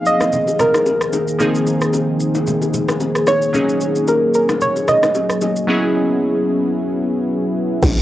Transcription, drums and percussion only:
0.06 shaker medium
0.21 cross-stick medium
0.21 low bongo medium
0.21 shaker medium
0.32 low conga medium
0.32 shaker medium
0.47 high bongo soft
0.47 shaker medium
0.59 cross-stick medium
0.59 low conga medium
0.59 shaker medium
0.74 cross-stick medium
0.74 low bongo medium
0.74 shaker soft
0.86 high bongo medium
0.86 shaker medium
1.01 cross-stick medium
1.01 shaker medium
1.13 high bongo soft
1.13 low bongo medium
1.13 shaker medium
1.28 shaker medium
1.40 low conga medium
1.40 shaker medium
1.55 shaker soft
1.67 low bongo soft
1.67 shaker medium
1.81 cross-stick medium
1.81 shaker medium
1.93 high bongo medium
1.93 shaker medium
2.20 shaker medium
2.35 low bongo medium
2.35 shaker soft
2.47 low conga medium
2.47 shaker medium
2.62 high bongo medium
2.62 shaker medium
2.74 low conga medium
2.74 shaker medium
2.88 cross-stick medium
2.88 low bongo medium
2.88 shaker soft
3.00 high bongo medium
3.00 shaker medium
3.15 cross-stick medium
3.15 shaker medium
3.27 cross-stick medium
3.27 high bongo soft
3.27 low bongo medium
3.27 shaker medium
3.42 shaker medium
3.54 low conga medium
3.54 shaker medium
3.69 shaker soft
3.81 low bongo soft
3.81 shaker medium
3.96 shaker medium
4.08 high bongo medium
4.08 shaker medium
4.34 shaker medium
4.49 cross-stick medium
4.49 low bongo medium
4.49 shaker soft
4.61 low conga medium
4.61 shaker medium
4.76 high bongo medium
4.76 shaker medium
4.88 cross-stick medium
4.88 low conga medium
4.88 shaker medium
5.03 cross-stick medium
5.03 low bongo medium
5.03 shaker soft
5.15 high bongo medium
5.15 shaker medium
5.29 cross-stick medium
5.29 shaker medium
5.41 high bongo soft
5.41 low bongo medium
5.41 shaker medium
5.56 shaker medium
7.83 kick loud
7.83 crash loud
7.83 low conga medium
7.83 shaker medium
7.98 shaker medium

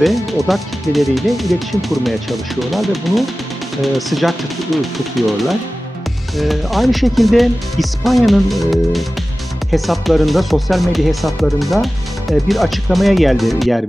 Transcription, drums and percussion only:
0.06 snare medium
0.06 open hi-hat loud
0.17 closed hi-hat soft
0.28 snare medium
0.28 closed hi-hat medium
0.39 closed hi-hat medium
0.50 snare medium
0.50 open hi-hat loud
0.62 closed hi-hat soft
0.73 snare medium
0.73 closed hi-hat medium
0.84 closed hi-hat medium
0.95 snare medium
0.95 open hi-hat loud
1.06 closed hi-hat medium
1.17 snare medium
1.17 closed hi-hat medium
1.28 open hi-hat medium
1.39 snare medium
1.39 open hi-hat loud
1.50 closed hi-hat medium
1.62 snare medium
1.62 closed hi-hat medium
1.73 closed hi-hat medium
1.84 snare medium
1.84 open hi-hat loud
1.95 closed hi-hat medium
2.06 snare medium
2.06 open hi-hat medium
2.17 closed hi-hat medium
2.28 snare medium
2.28 open hi-hat loud
2.39 closed hi-hat soft
2.50 snare medium
2.50 closed hi-hat medium
2.61 snare medium
2.61 closed hi-hat medium
2.73 snare medium
2.73 open hi-hat loud
2.84 snare medium
2.84 closed hi-hat medium
2.95 snare loud
2.95 closed hi-hat medium
3.06 snare medium
3.06 open hi-hat medium
3.17 snare loud
3.17 open hi-hat loud
3.28 snare medium
3.28 closed hi-hat medium
3.39 snare medium
3.39 closed hi-hat medium
3.50 snare medium
3.50 closed hi-hat medium
3.61 snare loud
3.61 open hi-hat loud
3.72 snare medium
3.72 closed hi-hat medium
3.84 snare loud
3.84 closed hi-hat medium
3.95 snare medium
3.95 closed hi-hat medium
4.06 snare loud
4.06 open hi-hat loud
4.17 snare medium
4.17 closed hi-hat medium
4.28 snare loud
4.28 closed hi-hat medium
4.39 snare medium
4.39 closed hi-hat medium
4.50 snare loud
4.50 open hi-hat loud
4.61 snare medium
4.61 closed hi-hat medium
4.73 snare loud
4.73 closed hi-hat medium
4.84 snare medium
4.84 open hi-hat medium
4.95 snare loud
4.95 open hi-hat loud
5.06 snare medium
5.06 closed hi-hat medium
5.17 snare loud
5.17 closed hi-hat medium
5.28 snare medium
5.28 closed hi-hat medium
5.39 snare loud
5.39 open hi-hat loud
5.50 snare loud
5.50 closed hi-hat medium
6.06 kick loud
6.06 closed hi-hat medium
6.06 crash loud
6.17 closed hi-hat medium
6.28 cross-stick medium
6.28 open hi-hat loud
6.39 closed hi-hat medium
6.50 kick loud
6.50 snare loud
6.50 closed hi-hat medium
6.62 open hi-hat medium
6.73 snare medium
6.73 open hi-hat loud
6.84 cross-stick medium
6.84 closed hi-hat medium
6.95 kick loud
6.95 closed hi-hat medium
7.06 closed hi-hat medium
7.17 cross-stick medium
7.17 open hi-hat loud
7.28 closed hi-hat medium
7.39 kick loud
7.39 snare loud
7.39 closed hi-hat medium
7.51 closed hi-hat medium
7.62 open hi-hat loud
7.73 closed hi-hat medium
7.84 kick loud
7.84 closed hi-hat medium
7.95 closed hi-hat medium
8.06 cross-stick medium
8.06 open hi-hat loud
8.17 closed hi-hat medium
8.28 kick loud
8.28 snare loud
8.28 closed hi-hat medium
8.39 open hi-hat medium
8.50 open hi-hat loud
8.62 cross-stick medium
8.62 closed hi-hat medium
8.73 kick loud
8.73 closed hi-hat medium
8.84 closed hi-hat medium
8.95 snare medium
8.95 open hi-hat loud
9.06 closed hi-hat medium
9.17 kick loud
9.17 snare loud
9.17 open hi-hat medium
9.28 closed hi-hat medium
9.39 open hi-hat loud
9.50 closed hi-hat medium
9.62 kick loud
9.62 closed hi-hat medium
9.73 closed hi-hat medium
9.84 cross-stick medium
9.84 open hi-hat loud
9.95 closed hi-hat medium
10.06 kick loud
10.06 snare loud
10.06 closed hi-hat medium
10.17 open hi-hat medium
10.28 snare medium
10.28 open hi-hat loud
10.39 cross-stick medium
10.39 closed hi-hat medium
10.50 kick loud
10.50 closed hi-hat medium
10.61 closed hi-hat medium
10.73 cross-stick medium
10.73 open hi-hat loud
10.84 closed hi-hat medium
10.95 kick loud
10.95 snare loud
10.95 closed hi-hat medium
11.06 closed hi-hat medium
11.17 open hi-hat loud
11.28 closed hi-hat medium
11.39 kick loud
11.39 closed hi-hat medium
11.50 closed hi-hat medium
11.61 cross-stick medium
11.61 open hi-hat loud
11.73 closed hi-hat soft
11.84 kick loud
11.84 snare loud
11.84 closed hi-hat medium
11.95 open hi-hat medium
12.06 open hi-hat loud
12.17 cross-stick medium
12.17 closed hi-hat soft
12.28 kick loud
12.28 closed hi-hat medium
12.39 closed hi-hat soft
12.50 snare medium
12.50 open hi-hat loud
12.62 closed hi-hat medium
12.73 kick loud
12.73 snare loud
12.73 open hi-hat medium
12.84 closed hi-hat medium
12.95 open hi-hat loud
13.06 closed hi-hat soft
13.17 kick loud
13.17 closed hi-hat medium
13.28 closed hi-hat soft
13.39 cross-stick medium
13.39 open hi-hat loud
13.50 closed hi-hat medium
13.61 kick loud
13.61 snare loud
13.61 closed hi-hat medium

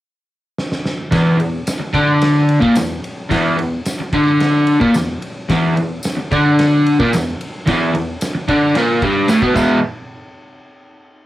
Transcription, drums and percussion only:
0.58 snare medium
0.72 snare medium
0.86 snare medium
1.12 kick loud
1.12 snare loud
1.12 ride loud
1.40 ride medium
1.67 snare loud
1.67 ride medium
1.67 tambourine medium
1.94 kick medium
1.94 ride medium
2.22 snare loud
2.22 ride loud
2.49 ride medium
2.62 kick loud
2.75 snare loud
2.75 ride loud
2.75 tambourine medium
3.04 ride medium
3.31 kick loud
3.31 snare loud
3.31 ride loud
3.59 ride medium
3.85 snare loud
3.85 ride medium
3.85 tambourine medium
4.13 kick loud
4.13 ride medium
4.40 snare loud
4.40 ride medium
4.67 ride medium
4.81 kick loud
4.94 snare loud
4.94 ride medium
4.94 tambourine medium
5.22 ride medium
5.50 kick medium
5.50 snare loud
5.50 ride loud
5.77 ride medium
6.03 snare loud
6.03 ride loud
6.03 tambourine medium
6.32 kick loud
6.32 ride medium
6.59 snare loud
6.59 ride loud
6.86 ride medium
7.00 kick loud
7.13 snare loud
7.13 ride loud
7.13 tambourine medium
7.41 ride medium
7.67 kick loud
7.67 snare loud
7.67 ride medium
7.95 ride medium
8.21 snare loud
8.21 ride medium
8.21 tambourine loud
8.49 kick loud
8.49 ride medium
8.75 snare loud
8.75 ride medium
9.02 kick loud
9.02 ride medium
9.28 snare loud
9.28 ride loud
9.28 tambourine medium
9.42 kick loud
9.56 kick loud
9.56 crash medium
9.56 tambourine medium

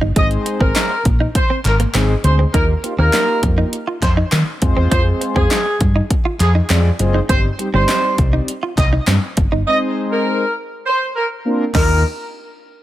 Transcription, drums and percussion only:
0.16 kick loud
0.16 closed hi-hat loud
0.31 closed hi-hat soft
0.46 closed hi-hat medium
0.61 kick medium
0.76 snare medium
0.76 clap medium
0.76 clap loud
0.76 closed hi-hat medium
1.05 kick loud
1.05 closed hi-hat medium
1.35 kick loud
1.35 closed hi-hat loud
1.65 clap medium
1.65 closed hi-hat medium
1.80 closed hi-hat medium
1.94 snare medium
1.94 clap medium
1.94 clap loud
1.94 closed hi-hat medium
2.24 closed hi-hat medium
2.54 kick loud
2.54 closed hi-hat loud
2.84 closed hi-hat medium
3.13 snare loud
3.13 clap medium
3.13 clap loud
3.13 closed hi-hat medium
3.43 kick medium
3.43 closed hi-hat medium
3.73 closed hi-hat loud
4.02 kick medium
4.02 clap medium
4.02 closed hi-hat medium
4.32 snare medium
4.32 clap medium
4.32 clap loud
4.32 closed hi-hat medium
4.62 kick loud
4.62 closed hi-hat medium
4.92 kick loud
4.92 closed hi-hat loud
5.21 closed hi-hat medium
5.36 kick loud
5.51 snare medium
5.51 clap medium
5.51 clap loud
5.51 closed hi-hat medium
5.81 kick loud
5.81 closed hi-hat medium
6.11 kick loud
6.11 closed hi-hat loud
6.40 clap medium
6.40 closed hi-hat medium
6.70 snare medium
6.70 clap medium
6.70 clap loud
6.70 closed hi-hat medium
6.99 closed hi-hat medium
7.29 kick loud
7.29 closed hi-hat loud
7.59 closed hi-hat medium
7.89 snare medium
7.89 clap medium
7.89 clap loud
7.89 closed hi-hat medium
8.18 kick loud
8.18 closed hi-hat medium
8.48 closed hi-hat loud
8.78 kick medium
8.78 clap medium
8.78 closed hi-hat medium
9.08 snare medium
9.08 clap loud
9.08 clap medium
9.08 closed hi-hat medium
9.37 kick loud
9.37 closed hi-hat medium
11.75 kick loud
11.75 clap medium
11.75 crash medium

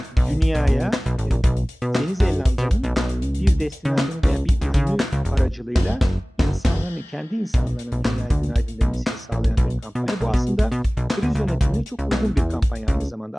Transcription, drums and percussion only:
0.05 closed hi-hat medium
0.17 kick loud
0.17 open hi-hat medium
0.30 closed hi-hat soft
0.42 kick loud
0.42 closed hi-hat medium
0.55 closed hi-hat medium
0.67 kick medium
0.67 closed hi-hat medium
0.80 closed hi-hat medium
0.93 snare loud
0.93 clap medium
1.06 closed hi-hat medium
1.19 closed hi-hat medium
1.31 kick medium
1.31 closed hi-hat medium
1.44 kick loud
1.44 closed hi-hat loud
1.57 closed hi-hat medium
1.69 closed hi-hat medium
1.82 closed hi-hat soft
1.95 snare loud
1.95 clap medium
2.08 closed hi-hat medium
2.20 kick loud
2.20 open hi-hat medium
2.33 closed hi-hat medium
2.45 kick loud
2.45 closed hi-hat medium
2.58 closed hi-hat medium
2.71 kick medium
2.71 closed hi-hat medium
2.84 closed hi-hat medium
2.97 snare loud
2.97 clap medium
3.09 closed hi-hat medium
3.22 closed hi-hat medium
3.35 closed hi-hat medium
3.47 kick loud
3.47 closed hi-hat loud
3.60 closed hi-hat medium
3.72 closed hi-hat medium
3.85 closed hi-hat medium
3.98 snare loud
3.98 clap loud
4.11 closed hi-hat medium
4.23 kick medium
4.23 open hi-hat medium
4.36 closed hi-hat medium
4.49 kick loud
4.49 closed hi-hat medium
4.62 closed hi-hat medium
4.74 kick medium
4.74 closed hi-hat medium
4.87 closed hi-hat medium
5.00 snare loud
5.00 clap medium
5.12 closed hi-hat medium
5.25 closed hi-hat medium
5.37 kick medium
5.37 closed hi-hat medium
5.76 kick loud
5.76 snare loud
5.76 crash medium
6.01 kick loud
6.01 snare loud
6.39 kick loud
6.39 snare loud
6.65 kick loud
6.65 snare loud
6.65 crash medium
7.54 kick loud
7.54 closed hi-hat medium
7.67 closed hi-hat soft
7.79 closed hi-hat medium
7.92 closed hi-hat soft
8.05 snare loud
8.05 clap medium
8.18 closed hi-hat soft
8.30 kick medium
8.30 closed hi-hat medium
8.43 closed hi-hat soft
8.56 kick loud
8.56 closed hi-hat medium
8.68 closed hi-hat medium
8.81 kick medium
8.81 closed hi-hat medium
8.94 closed hi-hat soft
9.07 snare loud
9.07 clap medium
9.19 closed hi-hat medium
9.32 closed hi-hat medium
9.44 kick medium
9.44 closed hi-hat medium
9.57 kick loud
9.57 closed hi-hat medium
9.70 closed hi-hat medium
9.83 closed hi-hat medium
9.95 closed hi-hat soft
10.09 snare medium
10.09 clap medium
10.21 closed hi-hat medium
10.34 kick medium
10.34 closed hi-hat medium
10.47 closed hi-hat medium
10.59 kick loud
10.59 closed hi-hat medium
10.72 closed hi-hat medium
10.84 kick medium
10.84 closed hi-hat medium
10.97 closed hi-hat soft
11.10 snare loud
11.10 clap medium
11.23 closed hi-hat medium
11.36 closed hi-hat medium
11.48 closed hi-hat soft
11.61 kick loud
11.61 closed hi-hat loud
11.74 closed hi-hat medium
11.86 closed hi-hat medium
11.99 closed hi-hat soft
12.12 snare loud
12.12 clap medium
12.25 closed hi-hat medium
12.37 kick medium
12.37 closed hi-hat medium
12.50 closed hi-hat soft
12.62 kick loud
12.62 closed hi-hat medium
12.75 closed hi-hat medium
12.88 kick medium
12.88 closed hi-hat medium
13.00 closed hi-hat medium

